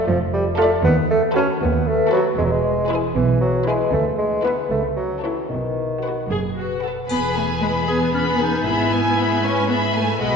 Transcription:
Already playing: F3 A3 D4 F4 F5
0.07 F1 F2 F3 D5
0.33 G3 A4
0.58 A3 F4 A4 D5
0.84 D#2 D#3 B3
1.10 A3 D#4
1.35 A3 C#4 F#4 A4 B4
1.61 D#2 B3 F#4
1.87 A3 B4
2.12 F#3 F#4 A4 B4
2.38 E1 E2 E3 G#3
2.45 F#3
2.52 G#3
2.90 E4 G#4 B4
3.15 B1 B2 E3 B4
3.41 F#3 G#4
3.67 G#3 E4 G#4 B4
3.92 D2 D3 A3
4.18 G#3 B3
4.44 B3 E4 B4
4.70 C#2 C#3 A3
4.96 F#3 C#4
5.22 E3 E4 A4 C#5
5.49 B1 B2 D#3
5.76 F#3
6.03 F#4 B4 F#5
6.29 F#1 F#2 F#3 G#4
6.56 F#4 B4
6.82 F#4 A4 B4 F#5
7.09 E1 E2 B3 G#4 B4 B5, triangle
7.35 B2 A3 G#4 B4 G#5
7.61 G#3 G#4 B4 B5
7.87 B3 G#4 B4 G#5
8.13 C#4 G#4 B4 B5
8.39 D#4 E4 G#4 B4 G#5
8.64 G#1 G#2 B3 E4 G#4 E5 B5
8.91 G#3 B4 G#5
9.18 G#4 E5 B5
9.43 C#4 B4 G#5
9.69 B3 G#4 E5 B5
9.95 A3 E4 B4 G#5
10.20 B1 B2 G#3 F#4 D#5 B5

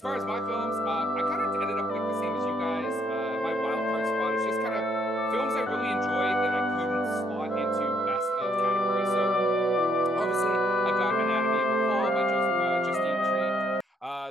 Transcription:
0.03 G2 G3 B4 E5 D6
0.51 A3
0.97 B3 B4
1.43 G3
1.89 A3 D5 B5
2.36 B3
2.82 A2 C4 A4 C5 C6
3.29 A4
3.75 A3 D5
4.22 C5
4.68 A4 E6
5.17 D6
5.66 G2 B3 B4 F#5 D6
6.59 B3 D5
7.05 A3
7.50 C5 E5 C6
7.96 B4
8.41 B2 G3 B4 D5 D6
8.89 E6
9.33 F#3 D6
9.78 E3
10.20 F#3 B4 D5 D6
10.65 G3
11.11 C3 A3 A4 C5
11.58 A3
12.05 G3 C5 F5
12.51 F3
12.94 G3 C5 D#5 D#6
13.41 F6

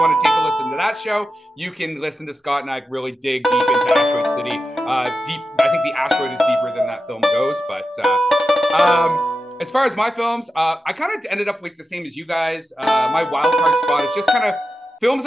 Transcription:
Already playing: B2 B4
0.25 A4
3.45 B4
3.52 B4
3.60 B4
3.68 B4
3.74 B4
3.81 B4
3.89 B4 E5
3.95 D3 D5
4.24 A3
4.50 D4
4.77 E4
5.05 A4
5.59 E5
6.11 F#3 F#5
6.40 E5
6.89 D5
7.23 D5
8.04 B4
8.31 D5
8.40 D5
8.49 D5
8.56 D5
8.63 D5
8.70 D5
8.79 D5
8.83 B2
8.87 B4
12.83 A3
12.87 A4
13.44 B4
13.52 B4
13.58 B4
13.66 B4
13.73 B4
13.83 B4
13.88 B4
13.99 D5
14.28 F#5

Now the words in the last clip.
want to take a listen to that show, you can listen to Scott and I really dig deep into Asteroid City. Uh, deep. I think the asteroid is deeper than that film goes. But uh, um, as far as my films, uh, I kind of ended up with the same as you guys. Uh, my wild card spot is just kind of films